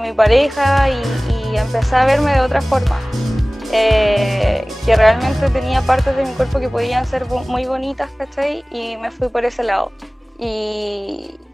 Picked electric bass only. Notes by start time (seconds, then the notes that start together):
0.26 B1
0.65 F#2
0.78 B1
1.04 B2
1.18 B1
1.44 B2
1.96 A1
2.22 F#2
2.48 D#2
2.74 F#2
2.87 B1
3.13 B2
3.26 B1
4.17 B2
4.44 E2
4.82 B1
4.96 E2
5.21 E1
5.35 E2
5.61 E1
6.13 B1
6.39 B1
6.65 G#2
6.91 B1
7.30 E1
7.43 E2
7.82 G#2
8.34 E1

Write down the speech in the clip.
mi pareja y, empecé a verme de otra forma. Eh, que realmente tenía partes de mi cuerpo que podían ser muy bonitas, ¿cachai? Y me fui por ese lado. Y,